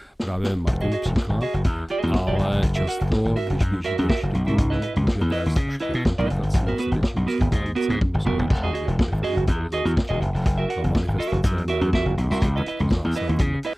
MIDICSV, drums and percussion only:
0, 0, Header, 1, 2, 480
1, 0, Start_track
1, 0, Tempo, 489396
1, 661, Time_signature, 4, 2, 24, 8
1, 13470, End_track
2, 0, Start_track
2, 0, Title_t, "Drums"
2, 191, Note_on_c, 9, 38, 63
2, 289, Note_off_c, 9, 38, 0
2, 430, Note_on_c, 9, 38, 68
2, 528, Note_off_c, 9, 38, 0
2, 660, Note_on_c, 9, 36, 99
2, 663, Note_on_c, 9, 42, 75
2, 759, Note_off_c, 9, 36, 0
2, 761, Note_off_c, 9, 42, 0
2, 897, Note_on_c, 9, 42, 70
2, 995, Note_off_c, 9, 42, 0
2, 1028, Note_on_c, 9, 42, 40
2, 1126, Note_off_c, 9, 42, 0
2, 1137, Note_on_c, 9, 36, 101
2, 1146, Note_on_c, 9, 38, 101
2, 1235, Note_off_c, 9, 36, 0
2, 1244, Note_off_c, 9, 38, 0
2, 1377, Note_on_c, 9, 46, 61
2, 1475, Note_off_c, 9, 46, 0
2, 1516, Note_on_c, 9, 42, 50
2, 1611, Note_off_c, 9, 42, 0
2, 1611, Note_on_c, 9, 42, 84
2, 1617, Note_on_c, 9, 36, 105
2, 1709, Note_off_c, 9, 42, 0
2, 1716, Note_off_c, 9, 36, 0
2, 1847, Note_on_c, 9, 42, 53
2, 1945, Note_off_c, 9, 42, 0
2, 1984, Note_on_c, 9, 42, 44
2, 2082, Note_off_c, 9, 42, 0
2, 2098, Note_on_c, 9, 36, 94
2, 2108, Note_on_c, 9, 38, 108
2, 2196, Note_off_c, 9, 36, 0
2, 2206, Note_off_c, 9, 38, 0
2, 2343, Note_on_c, 9, 42, 49
2, 2441, Note_off_c, 9, 42, 0
2, 2474, Note_on_c, 9, 42, 39
2, 2572, Note_off_c, 9, 42, 0
2, 2577, Note_on_c, 9, 36, 102
2, 2579, Note_on_c, 9, 42, 79
2, 2675, Note_off_c, 9, 36, 0
2, 2677, Note_off_c, 9, 42, 0
2, 2816, Note_on_c, 9, 42, 75
2, 2914, Note_off_c, 9, 42, 0
2, 2945, Note_on_c, 9, 42, 40
2, 3043, Note_off_c, 9, 42, 0
2, 3058, Note_on_c, 9, 36, 101
2, 3068, Note_on_c, 9, 38, 103
2, 3156, Note_off_c, 9, 36, 0
2, 3166, Note_off_c, 9, 38, 0
2, 3187, Note_on_c, 9, 42, 32
2, 3285, Note_off_c, 9, 42, 0
2, 3298, Note_on_c, 9, 46, 59
2, 3396, Note_off_c, 9, 46, 0
2, 3432, Note_on_c, 9, 42, 48
2, 3530, Note_off_c, 9, 42, 0
2, 3531, Note_on_c, 9, 42, 84
2, 3537, Note_on_c, 9, 36, 102
2, 3629, Note_off_c, 9, 42, 0
2, 3635, Note_off_c, 9, 36, 0
2, 3765, Note_on_c, 9, 42, 60
2, 3863, Note_off_c, 9, 42, 0
2, 3902, Note_on_c, 9, 42, 46
2, 4000, Note_off_c, 9, 42, 0
2, 4017, Note_on_c, 9, 36, 94
2, 4024, Note_on_c, 9, 38, 105
2, 4115, Note_off_c, 9, 36, 0
2, 4122, Note_off_c, 9, 38, 0
2, 4142, Note_on_c, 9, 42, 33
2, 4240, Note_off_c, 9, 42, 0
2, 4262, Note_on_c, 9, 42, 52
2, 4360, Note_off_c, 9, 42, 0
2, 4390, Note_on_c, 9, 42, 45
2, 4488, Note_off_c, 9, 42, 0
2, 4495, Note_on_c, 9, 42, 86
2, 4496, Note_on_c, 9, 36, 106
2, 4593, Note_off_c, 9, 42, 0
2, 4594, Note_off_c, 9, 36, 0
2, 4631, Note_on_c, 9, 38, 34
2, 4727, Note_on_c, 9, 42, 71
2, 4729, Note_off_c, 9, 38, 0
2, 4825, Note_off_c, 9, 42, 0
2, 4862, Note_on_c, 9, 42, 42
2, 4960, Note_off_c, 9, 42, 0
2, 4974, Note_on_c, 9, 36, 100
2, 4983, Note_on_c, 9, 38, 102
2, 5072, Note_off_c, 9, 36, 0
2, 5081, Note_off_c, 9, 38, 0
2, 5105, Note_on_c, 9, 42, 35
2, 5203, Note_off_c, 9, 42, 0
2, 5215, Note_on_c, 9, 46, 63
2, 5313, Note_off_c, 9, 46, 0
2, 5351, Note_on_c, 9, 42, 51
2, 5447, Note_off_c, 9, 42, 0
2, 5447, Note_on_c, 9, 42, 85
2, 5456, Note_on_c, 9, 36, 114
2, 5546, Note_off_c, 9, 42, 0
2, 5554, Note_off_c, 9, 36, 0
2, 5682, Note_on_c, 9, 42, 58
2, 5780, Note_off_c, 9, 42, 0
2, 5821, Note_on_c, 9, 42, 44
2, 5919, Note_off_c, 9, 42, 0
2, 5936, Note_on_c, 9, 36, 100
2, 5941, Note_on_c, 9, 38, 107
2, 6034, Note_off_c, 9, 36, 0
2, 6039, Note_off_c, 9, 38, 0
2, 6061, Note_on_c, 9, 42, 34
2, 6159, Note_off_c, 9, 42, 0
2, 6179, Note_on_c, 9, 42, 49
2, 6277, Note_off_c, 9, 42, 0
2, 6308, Note_on_c, 9, 42, 43
2, 6406, Note_off_c, 9, 42, 0
2, 6413, Note_on_c, 9, 42, 83
2, 6415, Note_on_c, 9, 36, 102
2, 6511, Note_off_c, 9, 42, 0
2, 6513, Note_off_c, 9, 36, 0
2, 6551, Note_on_c, 9, 42, 32
2, 6649, Note_off_c, 9, 42, 0
2, 6650, Note_on_c, 9, 42, 72
2, 6748, Note_off_c, 9, 42, 0
2, 6784, Note_on_c, 9, 42, 42
2, 6882, Note_off_c, 9, 42, 0
2, 6893, Note_on_c, 9, 36, 91
2, 6901, Note_on_c, 9, 38, 109
2, 6991, Note_off_c, 9, 36, 0
2, 6999, Note_off_c, 9, 38, 0
2, 7024, Note_on_c, 9, 42, 33
2, 7122, Note_off_c, 9, 42, 0
2, 7136, Note_on_c, 9, 46, 62
2, 7234, Note_off_c, 9, 46, 0
2, 7266, Note_on_c, 9, 36, 95
2, 7273, Note_on_c, 9, 42, 47
2, 7364, Note_off_c, 9, 36, 0
2, 7371, Note_off_c, 9, 42, 0
2, 7372, Note_on_c, 9, 42, 76
2, 7376, Note_on_c, 9, 36, 109
2, 7470, Note_off_c, 9, 42, 0
2, 7474, Note_off_c, 9, 36, 0
2, 7510, Note_on_c, 9, 42, 37
2, 7608, Note_off_c, 9, 42, 0
2, 7610, Note_on_c, 9, 42, 54
2, 7708, Note_off_c, 9, 42, 0
2, 7748, Note_on_c, 9, 42, 44
2, 7846, Note_off_c, 9, 42, 0
2, 7859, Note_on_c, 9, 36, 106
2, 7862, Note_on_c, 9, 48, 54
2, 7957, Note_off_c, 9, 36, 0
2, 7960, Note_off_c, 9, 48, 0
2, 7993, Note_on_c, 9, 47, 57
2, 8091, Note_off_c, 9, 47, 0
2, 8105, Note_on_c, 9, 45, 75
2, 8203, Note_off_c, 9, 45, 0
2, 8231, Note_on_c, 9, 43, 84
2, 8329, Note_off_c, 9, 43, 0
2, 8339, Note_on_c, 9, 36, 114
2, 8346, Note_on_c, 9, 49, 85
2, 8438, Note_off_c, 9, 36, 0
2, 8444, Note_off_c, 9, 49, 0
2, 8579, Note_on_c, 9, 42, 79
2, 8677, Note_off_c, 9, 42, 0
2, 8715, Note_on_c, 9, 42, 44
2, 8813, Note_off_c, 9, 42, 0
2, 8818, Note_on_c, 9, 36, 105
2, 8833, Note_on_c, 9, 38, 104
2, 8916, Note_off_c, 9, 36, 0
2, 8931, Note_off_c, 9, 38, 0
2, 9063, Note_on_c, 9, 46, 59
2, 9161, Note_off_c, 9, 46, 0
2, 9197, Note_on_c, 9, 42, 49
2, 9290, Note_off_c, 9, 42, 0
2, 9290, Note_on_c, 9, 42, 81
2, 9296, Note_on_c, 9, 36, 108
2, 9388, Note_off_c, 9, 42, 0
2, 9394, Note_off_c, 9, 36, 0
2, 9531, Note_on_c, 9, 42, 62
2, 9629, Note_off_c, 9, 42, 0
2, 9670, Note_on_c, 9, 42, 45
2, 9768, Note_off_c, 9, 42, 0
2, 9780, Note_on_c, 9, 36, 106
2, 9791, Note_on_c, 9, 38, 120
2, 9878, Note_off_c, 9, 36, 0
2, 9889, Note_off_c, 9, 38, 0
2, 10028, Note_on_c, 9, 42, 54
2, 10126, Note_off_c, 9, 42, 0
2, 10159, Note_on_c, 9, 42, 44
2, 10257, Note_off_c, 9, 42, 0
2, 10257, Note_on_c, 9, 42, 81
2, 10258, Note_on_c, 9, 36, 107
2, 10355, Note_off_c, 9, 42, 0
2, 10356, Note_off_c, 9, 36, 0
2, 10494, Note_on_c, 9, 42, 78
2, 10592, Note_off_c, 9, 42, 0
2, 10631, Note_on_c, 9, 42, 43
2, 10729, Note_off_c, 9, 42, 0
2, 10739, Note_on_c, 9, 36, 92
2, 10751, Note_on_c, 9, 38, 107
2, 10837, Note_off_c, 9, 36, 0
2, 10849, Note_off_c, 9, 38, 0
2, 10985, Note_on_c, 9, 46, 66
2, 11083, Note_off_c, 9, 46, 0
2, 11120, Note_on_c, 9, 42, 53
2, 11217, Note_off_c, 9, 42, 0
2, 11217, Note_on_c, 9, 42, 75
2, 11220, Note_on_c, 9, 36, 108
2, 11315, Note_off_c, 9, 42, 0
2, 11318, Note_off_c, 9, 36, 0
2, 11355, Note_on_c, 9, 42, 37
2, 11452, Note_off_c, 9, 42, 0
2, 11452, Note_on_c, 9, 42, 61
2, 11550, Note_off_c, 9, 42, 0
2, 11588, Note_on_c, 9, 42, 43
2, 11686, Note_off_c, 9, 42, 0
2, 11701, Note_on_c, 9, 36, 89
2, 11711, Note_on_c, 9, 38, 101
2, 11799, Note_off_c, 9, 36, 0
2, 11809, Note_off_c, 9, 38, 0
2, 11947, Note_on_c, 9, 42, 58
2, 12045, Note_off_c, 9, 42, 0
2, 12077, Note_on_c, 9, 42, 42
2, 12175, Note_off_c, 9, 42, 0
2, 12181, Note_on_c, 9, 36, 106
2, 12182, Note_on_c, 9, 42, 85
2, 12279, Note_off_c, 9, 36, 0
2, 12280, Note_off_c, 9, 42, 0
2, 12418, Note_on_c, 9, 42, 71
2, 12516, Note_off_c, 9, 42, 0
2, 12549, Note_on_c, 9, 42, 38
2, 12647, Note_off_c, 9, 42, 0
2, 12660, Note_on_c, 9, 36, 91
2, 12668, Note_on_c, 9, 38, 92
2, 12758, Note_off_c, 9, 36, 0
2, 12766, Note_off_c, 9, 38, 0
2, 12903, Note_on_c, 9, 46, 71
2, 13001, Note_off_c, 9, 46, 0
2, 13036, Note_on_c, 9, 42, 54
2, 13128, Note_off_c, 9, 42, 0
2, 13128, Note_on_c, 9, 42, 90
2, 13139, Note_on_c, 9, 36, 111
2, 13226, Note_off_c, 9, 42, 0
2, 13237, Note_off_c, 9, 36, 0
2, 13367, Note_on_c, 9, 42, 61
2, 13465, Note_off_c, 9, 42, 0
2, 13470, End_track
0, 0, End_of_file